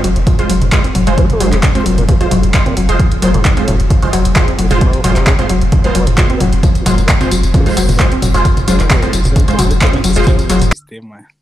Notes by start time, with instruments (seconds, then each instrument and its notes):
0.04 sub bass F1, synth arpeggio sound F#3, open hi-hat
0.16 sub bass F1, closed hi-hat
0.27 synth arpeggio sound F3, kick, closed hi-hat, mid tom
0.39 synth stab G#3 F4 C5, closed hi-hat
0.49 sub bass F1, synth arpeggio sound F#3, open hi-hat
0.62 sub bass F1, closed hi-hat, mid tom
0.72 synth stab G#3 F4 C5, kick, clap, closed hi-hat
0.84 synth arpeggio sound C4, closed hi-hat
0.95 sub bass F1, synth arpeggio sound F#3, mid tom, open hi-hat
1.07 sub bass F1, synth stab G#3 F4 C5, closed hi-hat
1.18 synth arpeggio sound F3, kick, closed hi-hat
1.30 closed hi-hat, mid tom
1.40 sub bass F1, synth arpeggio sound F#3, synth stab G#3 F4 C5, open hi-hat
1.52 sub bass F1, clap, closed hi-hat
1.63 kick, clap, closed hi-hat, mid tom
1.75 synth stab G#3 F4 C5, synth arpeggio sound C4, closed hi-hat
1.86 sub bass F1, synth arpeggio sound F#3, open hi-hat
1.98 sub bass F1, closed hi-hat, mid tom
2.09 synth arpeggio sound F3, kick, closed hi-hat
2.21 synth stab G#3 F4 C5, closed hi-hat
2.31 sub bass F1, synth arpeggio sound F#3, mid tom, open hi-hat
2.43 sub bass F1, closed hi-hat
2.54 synth stab G#3 F4 C5, kick, clap, closed hi-hat
2.66 synth arpeggio sound C4, closed hi-hat, mid tom
2.77 sub bass F1, synth arpeggio sound F#3, open hi-hat
2.89 sub bass F1, synth stab G#3 F4 C5, closed hi-hat
2.99 synth arpeggio sound F3, kick, closed hi-hat, mid tom
3.12 closed hi-hat
3.22 sub bass F1, synth arpeggio sound F#3, synth stab G#3 F4 C5, open hi-hat
3.34 sub bass F1, closed hi-hat, mid tom
3.45 kick, clap, closed hi-hat
3.57 synth stab G#3 F4 C5, synth arpeggio sound C4, closed hi-hat
3.68 sub bass F1, synth arpeggio sound F#3, mid tom, open hi-hat
3.80 sub bass F1, closed hi-hat
3.90 synth arpeggio sound F3, kick, closed hi-hat
4.02 synth stab G#3 F4 C5, closed hi-hat, mid tom
4.13 sub bass F1, synth arpeggio sound F#3, open hi-hat
4.25 sub bass F1, closed hi-hat
4.36 synth stab G#3 F4 C5, kick, clap, closed hi-hat, mid tom
4.48 synth arpeggio sound C4, closed hi-hat
4.59 sub bass F1, synth arpeggio sound F#3, open hi-hat
4.71 sub bass F1, synth stab G#3 F4 C5, closed hi-hat, mid tom
4.81 synth arpeggio sound F3, kick, closed hi-hat
4.93 closed hi-hat
5.04 sub bass F1, synth arpeggio sound F#3, synth stab G#3 F4 C5, mid tom, open hi-hat
5.16 sub bass F1, clap, closed hi-hat
5.27 kick, clap, closed hi-hat
5.39 synth stab G#3 F4 C5, synth arpeggio sound C4, closed hi-hat, mid tom
5.49 sub bass F1, synth arpeggio sound F#3, open hi-hat
5.62 sub bass F1, closed hi-hat
5.72 synth arpeggio sound F3, kick, closed hi-hat, mid tom
5.84 synth stab G#3 F4 C5, closed hi-hat
5.95 sub bass F1, synth arpeggio sound F#3, open hi-hat
6.07 sub bass F1, closed hi-hat, mid tom
6.18 synth stab G#3 F4 C5, kick, clap, closed hi-hat
6.30 synth arpeggio sound C4, closed hi-hat
6.40 sub bass F1, synth arpeggio sound F#3, mid tom, open hi-hat
6.52 sub bass F1, closed hi-hat
6.63 synth arpeggio sound F3, kick, closed hi-hat, tambourine
6.75 closed hi-hat, tambourine
6.86 sub bass F1, synth arpeggio sound F#3, synth stab G#3 F4 C5, mid tom, open hi-hat, tambourine
6.98 sub bass F1, closed hi-hat, tambourine
7.09 kick, clap, closed hi-hat, tambourine
7.21 synth stab G#3 F4 C5, synth arpeggio sound C4, closed hi-hat, mid tom, tambourine
7.31 sub bass F1, synth arpeggio sound F#3, open hi-hat, tambourine
7.43 sub bass F1, closed hi-hat, tambourine
7.54 synth arpeggio sound F3, kick, closed hi-hat, mid tom, tambourine
7.66 synth stab G#3 F4 C5, closed hi-hat, tambourine
7.77 sub bass F1, synth arpeggio sound F#3, open hi-hat, tambourine
7.89 sub bass F1, closed hi-hat, mid tom, tambourine
8.00 synth stab G#3 F4 C5, kick, clap, closed hi-hat, tambourine
8.12 synth arpeggio sound C4, closed hi-hat
8.22 sub bass F1, synth arpeggio sound F#3, mid tom, open hi-hat, tambourine
8.34 sub bass F1, synth stab G#3 F4 C5, closed hi-hat, tambourine
8.45 synth arpeggio sound F3, kick, closed hi-hat, tambourine
8.57 closed hi-hat, mid tom, tambourine
8.68 sub bass F1, synth arpeggio sound F#3, synth stab G#3 F4 C5, open hi-hat, tambourine
8.80 sub bass F1, clap, closed hi-hat, tambourine
8.90 kick, clap, closed hi-hat, mid tom, tambourine
9.03 synth stab G#3 F4 C5, synth arpeggio sound C4, closed hi-hat, tambourine
9.13 sub bass F1, synth arpeggio sound F#3, open hi-hat, tambourine
9.25 sub bass F1, closed hi-hat, mid tom, tambourine
9.36 synth arpeggio sound F3, kick, closed hi-hat, tambourine
9.48 synth stab G#3 F4 C5, closed hi-hat, tambourine
9.59 sub bass F1, synth arpeggio sound F#3, mid tom, open hi-hat, tambourine
9.71 sub bass F1, closed hi-hat, tambourine
9.81 synth stab G#3 F4 C5, kick, clap, closed hi-hat, tambourine
9.93 synth arpeggio sound C4, closed hi-hat, mid tom
10.04 sub bass F1, synth arpeggio sound F#3, open hi-hat, tambourine
10.16 sub bass F1, synth stab G#3 F4 C5, closed hi-hat, tambourine
10.27 synth arpeggio sound F3, kick, closed hi-hat, mid tom, tambourine
10.39 closed hi-hat, tambourine
10.50 sub bass F1, synth arpeggio sound F#3, synth stab G#3 F4 C5, open hi-hat, tambourine
10.62 sub bass F1, closed hi-hat, mid tom, tambourine